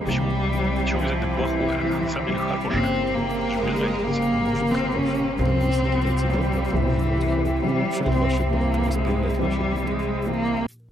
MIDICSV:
0, 0, Header, 1, 5, 480
1, 0, Start_track
1, 0, Tempo, 888889
1, 31, Time_signature, 6, 3, 24, 8
1, 5760, End_track
2, 0, Start_track
2, 0, Title_t, "Analog synth pad"
2, 0, Program_c, 0, 89
2, 39, Note_on_c, 0, 67, 100
2, 40, Note_on_c, 0, 60, 76
2, 42, Note_on_c, 0, 48, 80
2, 43, Note_on_c, 0, 64, 83
2, 1463, Note_off_c, 0, 60, 0
2, 1464, Note_off_c, 0, 48, 0
2, 1465, Note_off_c, 0, 64, 0
2, 1471, Note_on_c, 0, 58, 85
2, 1472, Note_on_c, 0, 70, 70
2, 2897, Note_off_c, 0, 67, 0
2, 2899, Note_off_c, 0, 58, 0
2, 2900, Note_off_c, 0, 70, 0
2, 2911, Note_on_c, 0, 60, 69
2, 2915, Note_on_c, 0, 48, 83
2, 2917, Note_on_c, 0, 65, 74
2, 2919, Note_on_c, 0, 67, 102
2, 3626, Note_off_c, 0, 60, 0
2, 3629, Note_off_c, 0, 65, 0
2, 3634, Note_on_c, 0, 64, 77
2, 3637, Note_on_c, 0, 60, 69
2, 5760, Note_off_c, 0, 48, 0
2, 5760, Note_off_c, 0, 60, 0
2, 5760, Note_off_c, 0, 64, 0
2, 5760, Note_off_c, 0, 67, 0
2, 5760, End_track
3, 0, Start_track
3, 0, Title_t, "Cello"
3, 0, Program_c, 1, 42
3, 24, Note_on_c, 1, 55, 103
3, 505, Note_on_c, 1, 53, 87
3, 513, Note_off_c, 1, 55, 0
3, 756, Note_on_c, 1, 52, 102
3, 764, Note_off_c, 1, 53, 0
3, 1224, Note_on_c, 1, 55, 94
3, 1232, Note_off_c, 1, 52, 0
3, 1462, Note_on_c, 1, 60, 107
3, 1470, Note_off_c, 1, 55, 0
3, 1697, Note_on_c, 1, 58, 99
3, 1705, Note_off_c, 1, 60, 0
3, 1952, Note_on_c, 1, 56, 95
3, 1960, Note_off_c, 1, 58, 0
3, 2182, Note_on_c, 1, 58, 108
3, 2190, Note_off_c, 1, 56, 0
3, 2544, Note_on_c, 1, 60, 106
3, 2552, Note_off_c, 1, 58, 0
3, 2675, Note_on_c, 1, 61, 101
3, 2683, Note_off_c, 1, 60, 0
3, 2909, Note_off_c, 1, 61, 0
3, 2913, Note_on_c, 1, 60, 106
3, 3403, Note_on_c, 1, 55, 94
3, 3412, Note_off_c, 1, 60, 0
3, 3643, Note_on_c, 1, 52, 95
3, 3651, Note_off_c, 1, 55, 0
3, 4117, Note_on_c, 1, 55, 89
3, 4125, Note_off_c, 1, 52, 0
3, 4350, Note_off_c, 1, 55, 0
3, 4353, Note_on_c, 1, 60, 97
3, 4577, Note_off_c, 1, 60, 0
3, 4594, Note_on_c, 1, 58, 95
3, 4837, Note_on_c, 1, 56, 80
3, 4845, Note_off_c, 1, 58, 0
3, 5068, Note_off_c, 1, 56, 0
3, 5071, Note_on_c, 1, 55, 90
3, 5321, Note_on_c, 1, 56, 81
3, 5330, Note_off_c, 1, 55, 0
3, 5558, Note_off_c, 1, 56, 0
3, 5561, Note_on_c, 1, 58, 101
3, 5760, Note_off_c, 1, 58, 0
3, 5760, End_track
4, 0, Start_track
4, 0, Title_t, "Felt piano"
4, 0, Program_c, 2, 0
4, 34, Note_on_c, 2, 55, 88
4, 37, Note_on_c, 2, 52, 98
4, 41, Note_on_c, 2, 60, 90
4, 174, Note_off_c, 2, 55, 0
4, 175, Note_off_c, 2, 52, 0
4, 177, Note_off_c, 2, 60, 0
4, 275, Note_on_c, 2, 52, 70
4, 277, Note_on_c, 2, 55, 72
4, 281, Note_on_c, 2, 60, 77
4, 414, Note_off_c, 2, 52, 0
4, 415, Note_off_c, 2, 55, 0
4, 417, Note_off_c, 2, 60, 0
4, 516, Note_on_c, 2, 55, 72
4, 516, Note_on_c, 2, 60, 92
4, 517, Note_on_c, 2, 52, 72
4, 655, Note_off_c, 2, 52, 0
4, 655, Note_off_c, 2, 55, 0
4, 655, Note_off_c, 2, 60, 0
4, 747, Note_on_c, 2, 55, 90
4, 748, Note_on_c, 2, 52, 94
4, 749, Note_on_c, 2, 60, 107
4, 890, Note_off_c, 2, 55, 0
4, 891, Note_off_c, 2, 52, 0
4, 891, Note_off_c, 2, 60, 0
4, 988, Note_on_c, 2, 52, 66
4, 991, Note_on_c, 2, 55, 69
4, 994, Note_on_c, 2, 60, 72
4, 1131, Note_off_c, 2, 52, 0
4, 1132, Note_off_c, 2, 55, 0
4, 1134, Note_off_c, 2, 60, 0
4, 1233, Note_on_c, 2, 52, 71
4, 1236, Note_on_c, 2, 55, 73
4, 1238, Note_on_c, 2, 60, 84
4, 1374, Note_off_c, 2, 52, 0
4, 1375, Note_off_c, 2, 55, 0
4, 1376, Note_off_c, 2, 60, 0
4, 1477, Note_on_c, 2, 49, 90
4, 1478, Note_on_c, 2, 55, 91
4, 1479, Note_on_c, 2, 58, 101
4, 1616, Note_off_c, 2, 49, 0
4, 1616, Note_off_c, 2, 55, 0
4, 1617, Note_off_c, 2, 58, 0
4, 1708, Note_on_c, 2, 49, 69
4, 1710, Note_on_c, 2, 55, 68
4, 1712, Note_on_c, 2, 58, 82
4, 1852, Note_off_c, 2, 49, 0
4, 1852, Note_off_c, 2, 55, 0
4, 1854, Note_off_c, 2, 58, 0
4, 1956, Note_on_c, 2, 49, 83
4, 1957, Note_on_c, 2, 55, 70
4, 1959, Note_on_c, 2, 58, 82
4, 2096, Note_off_c, 2, 49, 0
4, 2096, Note_off_c, 2, 55, 0
4, 2097, Note_off_c, 2, 58, 0
4, 2196, Note_on_c, 2, 49, 95
4, 2199, Note_on_c, 2, 55, 89
4, 2199, Note_on_c, 2, 58, 106
4, 2336, Note_off_c, 2, 49, 0
4, 2337, Note_off_c, 2, 55, 0
4, 2337, Note_off_c, 2, 58, 0
4, 2441, Note_on_c, 2, 49, 69
4, 2441, Note_on_c, 2, 55, 55
4, 2445, Note_on_c, 2, 58, 76
4, 2578, Note_off_c, 2, 49, 0
4, 2578, Note_off_c, 2, 55, 0
4, 2580, Note_off_c, 2, 58, 0
4, 2676, Note_on_c, 2, 49, 74
4, 2681, Note_on_c, 2, 55, 74
4, 2683, Note_on_c, 2, 58, 91
4, 2816, Note_off_c, 2, 49, 0
4, 2818, Note_off_c, 2, 55, 0
4, 2819, Note_off_c, 2, 58, 0
4, 2912, Note_on_c, 2, 53, 94
4, 2913, Note_on_c, 2, 55, 77
4, 2914, Note_on_c, 2, 60, 100
4, 3054, Note_off_c, 2, 53, 0
4, 3054, Note_off_c, 2, 55, 0
4, 3055, Note_off_c, 2, 60, 0
4, 3156, Note_on_c, 2, 53, 76
4, 3159, Note_on_c, 2, 55, 66
4, 3160, Note_on_c, 2, 60, 77
4, 3296, Note_off_c, 2, 53, 0
4, 3297, Note_off_c, 2, 55, 0
4, 3298, Note_off_c, 2, 60, 0
4, 3396, Note_on_c, 2, 53, 67
4, 3396, Note_on_c, 2, 55, 73
4, 3400, Note_on_c, 2, 60, 85
4, 3536, Note_off_c, 2, 53, 0
4, 3536, Note_off_c, 2, 55, 0
4, 3538, Note_off_c, 2, 60, 0
4, 3637, Note_on_c, 2, 52, 85
4, 3638, Note_on_c, 2, 60, 101
4, 3639, Note_on_c, 2, 55, 85
4, 3776, Note_off_c, 2, 52, 0
4, 3777, Note_off_c, 2, 55, 0
4, 3777, Note_off_c, 2, 60, 0
4, 3880, Note_on_c, 2, 52, 62
4, 3881, Note_on_c, 2, 55, 57
4, 3881, Note_on_c, 2, 60, 70
4, 4018, Note_off_c, 2, 52, 0
4, 4018, Note_off_c, 2, 60, 0
4, 4019, Note_off_c, 2, 55, 0
4, 4116, Note_on_c, 2, 52, 73
4, 4121, Note_on_c, 2, 55, 71
4, 4123, Note_on_c, 2, 60, 77
4, 4256, Note_off_c, 2, 52, 0
4, 4258, Note_off_c, 2, 55, 0
4, 4259, Note_off_c, 2, 60, 0
4, 4349, Note_on_c, 2, 52, 90
4, 4352, Note_on_c, 2, 55, 76
4, 4354, Note_on_c, 2, 60, 102
4, 4492, Note_off_c, 2, 52, 0
4, 4494, Note_off_c, 2, 55, 0
4, 4495, Note_off_c, 2, 60, 0
4, 4593, Note_on_c, 2, 52, 67
4, 4593, Note_on_c, 2, 55, 65
4, 4595, Note_on_c, 2, 60, 76
4, 4734, Note_off_c, 2, 55, 0
4, 4735, Note_off_c, 2, 52, 0
4, 4735, Note_off_c, 2, 60, 0
4, 4832, Note_on_c, 2, 52, 74
4, 4833, Note_on_c, 2, 55, 70
4, 4834, Note_on_c, 2, 60, 78
4, 4974, Note_off_c, 2, 52, 0
4, 4974, Note_off_c, 2, 55, 0
4, 4975, Note_off_c, 2, 60, 0
4, 5067, Note_on_c, 2, 52, 98
4, 5072, Note_on_c, 2, 60, 103
4, 5073, Note_on_c, 2, 55, 91
4, 5211, Note_off_c, 2, 52, 0
4, 5214, Note_off_c, 2, 55, 0
4, 5214, Note_off_c, 2, 60, 0
4, 5308, Note_on_c, 2, 52, 58
4, 5309, Note_on_c, 2, 55, 62
4, 5314, Note_on_c, 2, 60, 78
4, 5452, Note_off_c, 2, 52, 0
4, 5452, Note_off_c, 2, 55, 0
4, 5455, Note_off_c, 2, 60, 0
4, 5542, Note_on_c, 2, 52, 79
4, 5544, Note_on_c, 2, 55, 69
4, 5546, Note_on_c, 2, 60, 81
4, 5689, Note_off_c, 2, 52, 0
4, 5690, Note_off_c, 2, 55, 0
4, 5690, Note_off_c, 2, 60, 0
4, 5760, End_track
5, 0, Start_track
5, 0, Title_t, "Upright bass"
5, 0, Program_c, 3, 32
5, 30, Note_on_c, 3, 36, 92
5, 1451, Note_off_c, 3, 36, 0
5, 1475, Note_on_c, 3, 31, 98
5, 2894, Note_off_c, 3, 31, 0
5, 2911, Note_on_c, 3, 36, 109
5, 3611, Note_off_c, 3, 36, 0
5, 3632, Note_on_c, 3, 36, 88
5, 4092, Note_off_c, 3, 36, 0
5, 4353, Note_on_c, 3, 36, 107
5, 5760, Note_off_c, 3, 36, 0
5, 5760, End_track
0, 0, End_of_file